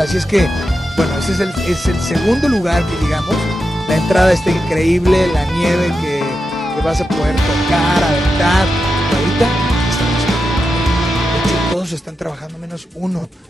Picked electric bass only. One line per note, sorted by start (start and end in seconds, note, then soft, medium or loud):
0.09 0.29 G1 medium
0.39 0.58 E1 medium
0.68 0.88 E1 medium
0.97 1.36 E1 medium
1.56 1.76 E1 medium
1.85 2.05 E1 medium
2.15 2.54 E1 medium
2.73 2.92 A1 medium
3.02 3.21 A1 medium
3.32 3.51 A1 medium
3.61 3.80 A1 medium
3.90 4.09 A1 medium
4.18 4.38 A1 medium
4.49 4.68 A1 medium
4.77 4.97 E1 medium
5.05 5.25 F1 medium
5.34 5.54 F1 medium
5.65 6.03 E2 medium
7.38 7.61 G1 medium
7.69 7.91 D2 medium
7.97 8.20 G1 medium
8.26 8.49 G1 medium
8.54 8.78 G1 medium
8.83 9.07 G1 medium
9.13 9.36 G1 medium
9.42 9.65 A1 medium
9.70 9.94 A#1 medium
10.00 10.23 A#1 medium
10.29 10.52 A#1 loud
10.58 10.81 A#1 medium
10.87 11.10 A#1 medium
11.15 11.38 A#1 medium
11.44 11.67 A#1 medium